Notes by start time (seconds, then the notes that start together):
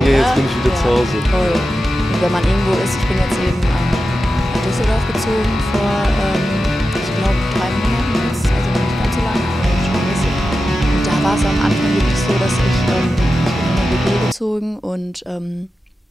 0.06 F#1 F#2 C#3 F#3, kick, crash
0.20 F#1, open hi-hat
0.36 F#1 F#2 C#3 F#3, snare, open hi-hat
0.50 C#2, open hi-hat
0.65 F#2 C#3 F#3, kick, open hi-hat
0.80 C#2, kick, open hi-hat
0.96 C#2 F#2 C#3 F#3, snare, open hi-hat
1.10 D2, open hi-hat
1.25 D2 D3 A3 D4, kick, open hi-hat
1.40 D2, open hi-hat
1.54 D2 D3 A3 D4, snare, open hi-hat
1.70 A1, open hi-hat
1.84 D3 A3 D4, kick, open hi-hat
1.99 A2, kick, open hi-hat
2.13 A1 D3 A3 D4, snare, open hi-hat
2.29 open hi-hat
2.43 B1 B2 F#3 B3, kick, open hi-hat
2.58 B1, open hi-hat
2.72 B1 B2 F#3 B3, snare, open hi-hat
2.88 F#1, open hi-hat
3.01 B2 F#3 B3, kick, open hi-hat
3.16 F#2, kick, open hi-hat
3.31 F#2 F#3, snare, open hi-hat
3.35 B2 B3
3.47 E1, open hi-hat
3.62 E1 E2 B2 E3, kick, open hi-hat
3.78 E1, open hi-hat
3.93 E1 E2 B2 E3, snare, open hi-hat
4.08 B1, open hi-hat
4.23 E2 B2 E3, kick, open hi-hat
4.38 B1, kick, open hi-hat
4.53 B1 E2 B2 E3, snare, open hi-hat
4.69 open hi-hat
4.83 F#1 F#2 C#3 F#3, kick, open hi-hat
4.98 F#1, open hi-hat
5.14 F#1 F#2 C#3 F#3, snare, open hi-hat
5.30 C#2, open hi-hat
5.44 F#2 C#3 F#3, kick, open hi-hat
5.59 C#2, kick, open hi-hat
5.74 C#2 F#2 C#3 F#3, snare, open hi-hat
5.90 D2, open hi-hat
6.04 D2 D3 A3 D4, kick, open hi-hat
6.20 D2, open hi-hat
6.33 D2 D3 A3 D4, snare, open hi-hat
6.50 A1, open hi-hat
6.64 D3 A3 D4, kick, open hi-hat
6.80 A2, kick, open hi-hat
6.94 A1 D3 A3 D4, snare, open hi-hat
7.12 open hi-hat
7.24 B1 B2 F#3 B3, kick, open hi-hat
7.40 B1, open hi-hat
7.54 B1 B2 F#3 B3, snare, open hi-hat
7.70 F#1, open hi-hat
7.85 B2 F#3 B3, kick, open hi-hat
7.99 F#2, kick, open hi-hat
8.14 D#2 B2 F#3 B3, snare, open hi-hat
8.29 E1, open hi-hat
8.44 E1 E2 B2 E3, kick, open hi-hat
8.58 E1, open hi-hat
8.73 E1 E2 B2 E3, snare, open hi-hat
8.87 B1, open hi-hat
9.04 E2 B2 E3, kick, open hi-hat
9.20 B1, kick, open hi-hat
9.33 E1 E2 B2 E3, snare, open hi-hat
9.50 open hi-hat
9.63 F#1 F#2 C#3 F#3, kick, open hi-hat
9.78 F#1, open hi-hat
9.92 F#1 F#2 C#3 F#3, snare, open hi-hat
10.07 C#2, open hi-hat
10.22 F#2 C#3 F#3, kick, open hi-hat
10.38 C#2, kick, open hi-hat
10.52 C#2 F#2 C#3 F#3, snare, open hi-hat
10.66 D2, open hi-hat
10.82 D2 D3 A3 D4, kick, open hi-hat
10.97 D2, open hi-hat
11.10 D2 D3 A3 D4, snare, open hi-hat
11.25 A1, open hi-hat
11.42 D3 A3 D4, kick, open hi-hat
11.56 A2, kick, open hi-hat
11.69 A1 D3 A3 D4, snare, open hi-hat
11.86 open hi-hat
12.00 B1 B2 F#3 B3, kick, open hi-hat
12.15 B1, open hi-hat
12.28 B1 B2 F#3 B3, snare, open hi-hat
12.32 B2
12.43 F#1, open hi-hat
12.58 B2 F#3 B3, kick, open hi-hat
12.73 F#2, kick, open hi-hat
12.87 D#2 B2 F#3 B3, snare, open hi-hat
13.02 E1, open hi-hat
13.17 E1 E2 B2 E3, kick, open hi-hat
13.32 E1, open hi-hat
13.46 E1 E2 B2 E3, snare, open hi-hat
13.61 B1, open hi-hat
13.77 E2 B2 E3, kick, open hi-hat
13.92 B1, kick, open hi-hat
14.07 B1 E2 B2 E3, snare, open hi-hat
14.21 open hi-hat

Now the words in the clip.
Ja, jetzt ne? bin ich wieder Ja, zu Hause. Voll. Ja. Und wenn man irgendwo ist, ich bin jetzt eben ähm, nach Düsseldorf gezogen vor, ähm, ich glaube, drei Monaten jetzt, also noch nicht ganz so lange, aber eben schon ein bisschen. Und da war es am Anfang wirklich so, dass ich, ähm, ich bin in eine WG gezogen und ähm,